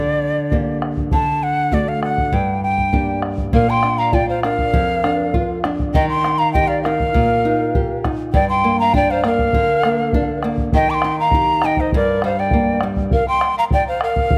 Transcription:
Already playing: nylon-string guitar D3, quena D5
0.52 nylon-string guitar A#3 D4 G4, bombo low
0.82 bombo rim
0.97 bombo low
1.11 nylon-string guitar D3, quena A5, bombo low
1.43 quena F#5
1.72 nylon-string guitar A3 D4 F#4, quena D5, bombo low
1.88 quena F5
2.03 quena F#5, bombo rim
2.18 bombo low
2.32 nylon-string guitar G2, quena G5, bombo low
2.63 quena G5
2.78 bombo low
2.92 nylon-string guitar A#3 D4 G4, bombo low
3.22 bombo rim
3.38 bombo low
3.53 nylon-string guitar A#2, pan flute A#4, quena F5, bombo low
3.69 pan flute G5, quena C6
3.83 nylon-string guitar D4, bombo rim
3.99 pan flute F5, quena A#5
4.12 nylon-string guitar F4, pan flute D5, quena G5, bombo low
4.29 pan flute C5, quena F5
4.43 nylon-string guitar D4, pan flute A#4, quena F5, bombo rim
4.58 bombo low
4.73 nylon-string guitar F2, bombo low
5.04 nylon-string guitar D4, bombo rim
5.34 nylon-string guitar F4, bombo low
5.64 nylon-string guitar D4, bombo rim
5.79 bombo low
5.94 nylon-string guitar D#3, pan flute D#5, quena G5, bombo low
6.09 pan flute G5, quena C6
6.24 nylon-string guitar D#4, bombo rim
6.38 pan flute F5, quena A#5
6.53 nylon-string guitar G4, pan flute D#5, quena G5, bombo low
6.67 pan flute D5, quena F5
6.82 nylon-string guitar D#4, pan flute A#4, quena F5, bombo rim
7.00 bombo low
7.14 nylon-string guitar A#2, bombo low
7.45 nylon-string guitar D#4
7.75 nylon-string guitar G4, bombo low
8.04 nylon-string guitar D#4, bombo rim, bombo low
8.33 nylon-string guitar G2, pan flute D5, quena G5, bombo low
8.49 pan flute G5, quena C6
8.64 nylon-string guitar A#3
8.79 pan flute F5, quena A#5
8.94 nylon-string guitar D4, pan flute D5, quena G5, bombo low
9.11 pan flute C5, quena F5
9.24 nylon-string guitar A#3, pan flute A#4, quena F5, bombo rim
9.39 bombo low
9.53 nylon-string guitar D3, bombo low
9.83 nylon-string guitar A#3, bombo rim
10.13 nylon-string guitar D4, bombo low
10.43 nylon-string guitar A#3, bombo rim
10.57 bombo low
10.72 nylon-string guitar D#3, pan flute D#5, quena G5, bombo low
10.90 pan flute G5, quena D6
10.94 quena C6
11.02 nylon-string guitar D#4, bombo rim
11.20 pan flute F5, quena A#5
11.31 nylon-string guitar G4, bombo low
11.62 nylon-string guitar D#4, pan flute D#5, quena G5, bombo rim
11.77 pan flute C5, quena D#5, bombo low
11.92 nylon-string guitar G2, pan flute A#4, quena D5, bombo low
12.22 nylon-string guitar G3, pan flute C5, quena F5, bombo rim
12.38 pan flute D5, quena G5
12.51 nylon-string guitar A#3, bombo low
12.81 nylon-string guitar G3, bombo rim
12.96 bombo low
13.11 pan flute A#4, quena F5, bombo low
13.27 pan flute G5, quena C6
13.41 bombo rim
13.58 pan flute F5, quena A#5
13.71 pan flute D5, quena G5, bombo low
13.88 pan flute C5, quena F5
14.01 pan flute A#4, quena F5, bombo rim
14.16 bombo low
14.31 bombo low

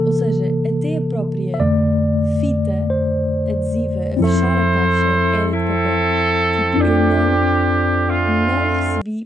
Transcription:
Already playing: tine electric piano C3 E3 A#3 A4
1.54 tine electric piano E5
1.60 tine electric piano F2 D3 A3 D5
2.90 tine electric piano C5
4.17 tine electric piano F2 F3 C4 E4
4.22 horn section E4 A4 C5, tine electric piano A4 E5
5.52 horn section C4 E4 A4
6.74 tine electric piano F2 C4 D4 E4
6.79 horn section C4 D4 G4, tine electric piano A4 D5
6.84 tine electric piano F4
8.07 horn section A3 C4 F4

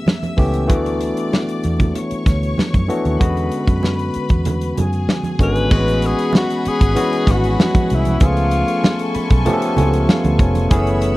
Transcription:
Already playing: tine electric piano E3 A3 B3 C#4 G4, string section E5 E6
0.06 snare, high conga
0.23 closed hi-hat, high conga
0.37 fingered electric bass C#2, tine electric piano E3 A3 B3 C#4 G4, kick, open hi-hat
0.54 closed hi-hat
0.67 fingered electric bass D2, tine electric piano E3 A3 B3 D4 F#4, string section D5 D6, kick, closed hi-hat, muted conga
0.86 closed hi-hat
1.01 closed hi-hat
1.17 closed hi-hat
1.33 snare, high conga
1.49 closed hi-hat
1.64 fingered electric bass E2, closed hi-hat, muted conga
1.80 kick, closed hi-hat, low conga
1.95 string section C#5 C#6, closed hi-hat, muted conga
2.11 muted fingered electric bass stroke, closed hi-hat
2.26 fingered electric bass D2, kick, snare, closed hi-hat, muted conga
2.43 closed hi-hat
2.58 muted fingered electric bass stroke, snare, high conga
2.74 fingered electric bass F#2, kick, closed hi-hat, high conga
2.88 tine electric piano E3 A3 B3 D4 F#4, closed hi-hat
3.05 fingered electric bass D#2, closed hi-hat
3.19 fingered electric bass E2, tine electric piano D3 G#3 B3 C#4 F#4, string section B4 B5, kick, closed hi-hat, muted conga
3.37 closed hi-hat
3.52 closed hi-hat
3.67 fingered electric bass F#2, kick, closed hi-hat
3.83 snare, high conga
3.99 closed hi-hat
4.14 muted fingered electric bass stroke, closed hi-hat
4.29 fingered electric bass E2, kick, closed hi-hat
4.45 closed hi-hat, muted conga, low conga
4.61 closed hi-hat
4.77 fingered electric bass F#2, string section G#4 G#5, closed hi-hat, muted conga, low conga
4.93 closed hi-hat
5.08 snare, high conga
5.23 closed hi-hat, high conga
5.39 fingered electric bass G#1, tine electric piano D3 G#3 B3 C#4 F#4, kick, closed hi-hat
5.43 tenor saxophone B4
5.56 closed hi-hat
5.70 fingered electric bass A1, tine electric piano E3 G#3 B3 C4 F#4, tonewheel organ G#3 B3 C#4 F#4, string section G#4 F#5 B5, kick, crash, muted conga
5.77 tine electric piano C#4
5.88 closed hi-hat
6.02 closed hi-hat
6.06 tenor saxophone G#4
6.19 closed hi-hat
6.33 snare, high conga
6.37 tenor saxophone F#4
6.50 closed hi-hat
6.65 tenor saxophone G#4, muted fingered electric bass stroke, closed hi-hat
6.81 fingered electric bass G#1, kick, closed hi-hat
6.95 tine electric piano E3 G#3 B3 C#4 F#4, closed hi-hat, muted conga
7.13 closed hi-hat
7.27 fingered electric bass G#1, kick, snare, closed hi-hat, muted conga
7.31 tenor saxophone F#4
7.44 closed hi-hat
7.59 tenor saxophone F#4, snare, high conga
7.75 kick, closed hi-hat, high conga
7.90 fingered electric bass C2, closed hi-hat
7.94 tenor saxophone E4
8.05 closed hi-hat, high conga
8.20 fingered electric bass C#2, tine electric piano F3 A3 B3 C#4 G#4, tonewheel organ A3 B3 F4, string section A4 G#5 C#6, kick, closed hi-hat, muted conga
8.25 tenor saxophone F4
8.37 closed hi-hat
8.51 closed hi-hat
8.68 closed hi-hat
8.84 snare, high conga
8.99 closed hi-hat
9.15 tine electric piano B5, muted fingered electric bass stroke, closed hi-hat, muted conga
9.30 fingered electric bass B1, kick, closed hi-hat
9.45 tine electric piano F3 A3 B3 C#4 G4 A5, closed hi-hat, muted conga, low conga
9.53 tine electric piano A4
9.62 closed hi-hat
9.77 fingered electric bass C#2, tine electric piano G#5, closed hi-hat, muted conga, low conga
9.93 closed hi-hat
10.08 tine electric piano F5, snare, high conga
10.24 fingered electric bass D2, closed hi-hat, high conga
10.39 fingered electric bass F1, tine electric piano C#5, kick, closed hi-hat
10.55 closed hi-hat, high conga
10.69 fingered electric bass F#1, tine electric piano E3 A3 B3 C#4 G#4, tonewheel organ E4 G#4, string section C#5 B5 E6, kick, closed hi-hat, muted conga
10.87 closed hi-hat
11.02 closed hi-hat

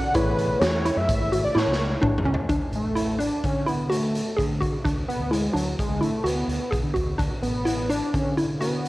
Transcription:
Already playing: tine electric piano D3 D4 F#4 A4, analog synth lead F#5
0.14 fretless electric bass A1, tine electric piano A3 E4 G#4 C#5, synth arpeggio sound E4, analog synth lead B4, kick, closed hi-hat
0.39 closed hi-hat
0.60 fretless electric bass E2, synth arpeggio sound F#4, analog synth lead C#5, snare, closed hi-hat
0.85 synth arpeggio sound E4, closed hi-hat
0.97 fretless electric bass F#2, analog synth lead E5
1.09 fretless electric bass G#1, kick, closed hi-hat
1.32 synth arpeggio sound F#4, closed hi-hat
1.45 analog synth lead D5
1.55 fretless electric bass A2, synth arpeggio sound E4, analog synth lead C#5, snare
1.67 fretless electric bass C#2
1.72 snare
2.02 fretless electric bass A1, synth arpeggio sound D4, kick, mid tom
2.18 mid tom
2.24 fretless electric bass C#2, synth arpeggio sound C#4
2.34 floor tom
2.49 fretless electric bass D2, synth arpeggio sound D4, kick, closed hi-hat
2.71 fretless electric bass A1, closed hi-hat
2.75 analog synth lead A3
2.95 synth arpeggio sound E4, closed hi-hat
3.19 synth arpeggio sound D4, analog synth lead D4, closed hi-hat
3.44 fretless electric bass D3, analog synth lead C#4, kick, closed hi-hat
3.66 analog synth lead B3, synth arpeggio sound E4, closed hi-hat
3.90 analog synth lead A3, synth arpeggio sound F#4, closed hi-hat
4.15 closed hi-hat
4.37 fretless electric bass D3, synth arpeggio sound G#4, kick, closed hi-hat
4.61 synth arpeggio sound F#4, kick, closed hi-hat
4.85 fretless electric bass D2, synth arpeggio sound D4, kick, closed hi-hat
5.08 analog synth lead B3, closed hi-hat
5.19 fretless electric bass D2
5.31 analog synth lead G#3, synth arpeggio sound E4, closed hi-hat
5.53 fretless electric bass D2, analog synth lead F#3, synth arpeggio sound D4, closed hi-hat
5.79 analog synth lead G#3, kick, closed hi-hat
5.89 fretless electric bass D2
5.99 fretless electric bass D3, analog synth lead A3, synth arpeggio sound E4, closed hi-hat
6.24 fretless electric bass D2, analog synth lead B3, synth arpeggio sound F#4, closed hi-hat
6.48 fretless electric bass D2, closed hi-hat
6.71 fretless electric bass B1, synth arpeggio sound G#4, kick, closed hi-hat
6.83 fretless electric bass D3
6.94 fretless electric bass D2, synth arpeggio sound F#4, kick, closed hi-hat
7.18 fretless electric bass D2, synth arpeggio sound D4, kick, closed hi-hat
7.42 fretless electric bass A1, analog synth lead B3, closed hi-hat
7.65 synth arpeggio sound E4, closed hi-hat
7.89 synth arpeggio sound D4, analog synth lead D4, closed hi-hat
8.14 fretless electric bass D3, analog synth lead C#4, kick, closed hi-hat
8.37 synth arpeggio sound E4, closed hi-hat
8.60 analog synth lead B3, synth arpeggio sound F#4, closed hi-hat

